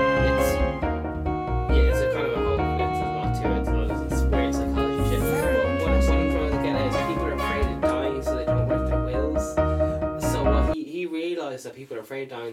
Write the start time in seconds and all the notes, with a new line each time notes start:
Already playing: C#3 G#3 F4 G#4 C5 C6
0.16 C#2 C4 C#4 F4 G#4 C5
0.37 C4 C#4 F4 G#4 C5 C#5
0.49 D#2
0.59 D2 C4 C#4 F4 G#4 C5
0.82 D#2 D#3 A#3 D#4 F#4 A#4
1.04 A#3 D#4 F#4 A#4
1.15 D#2
1.25 D#3 A#3 D#4 F#4 A#4
1.47 A#1 A#3 D#4 F#4 A#4
1.69 C2 A#3 D#4 F#4 A#4
1.90 A#1 A#3 D#4 F#4 A#4 C5
2.13 A#3 D#4 F#4 A#4
2.35 C#2 A#3 D#4 F#4 G#4 A#4
2.46 D#2
2.57 D#2 D#3 A#3 D#4 F#4 A#4
2.79 A#3 D#4 F#4 A#4
2.90 D#2
3.01 D#3 A#3 D#4 F#4 A#4
3.22 A#1 A#3 D#4 F#4 A#4
3.44 C2 A#3 D#4 F#4 A#4
3.67 A#1 A#3 D#4 F#4 A#4
3.89 C#2 A#3 D#4 F#4 A#4
4.10 C2 A#3 D#4 F#4 A#4
4.32 C#2 C#3 C#4 F4 G#4 C#5
4.54 C#4 F4 G#4 C#5
4.65 C#2
4.76 C#3 C#4 F4 G#4 C#5
4.98 G#1 C#4 F4 G#4 C#5
5.20 D#2 C#4 F4 G#4 A#4 C#5
5.42 C#2 C#4 F4 G#4 A#4 C5
5.64 F2 C#4 F4 G#4 C#5
5.86 C2 C#4 F4 G#4 C#5
6.07 C#2 C#3 C#4 F4 G#4 C#5
6.29 C#4 F4 G#4 C#5
6.41 C#2
6.52 C#3 C#4 F4 G#4 A#4 C#5
6.72 G#1 C4 C#4 F4 G#4 C#5
6.92 C#3 G#3 C#4 F4 G#4 C#5
7.16 C#2 G#3 C#4 F4 G#4 C#5
7.38 G#3 C#4 F4 G#4 C#5
7.50 F2
7.60 D2 C#4 F4 G#4 C#5
7.82 D#2 D#3 D#4 F#4 A#4 D#5
8.03 D#4 F#4 A#4 D#5
8.15 C2
8.26 D#4 F#4 A#4 D#5
8.47 A#1 D#4 F#4 A#4 D#5
8.58 A#2
8.69 C2 D#4 F#4 A#4 D#5
8.91 A#1 D#4 F#4 A#4 D#5
9.13 C#2 D#4 F#4 A#4 C5
9.34 D2 D#4 F#4 A#4 D#5
9.57 D#2 D#3 D#4 F#4 A#4 D#5
9.79 D#4 F#4 A#4 D#5
9.90 D#2
10.01 D#3 D#4 F#4 A#4 D#5
10.22 A#1 C#4 D#4 F#4 A#4 D#5
10.44 C2 A#3 D#4 F#4 A#4 D#5
10.67 F#3 D#4 F#4 A#4 D#5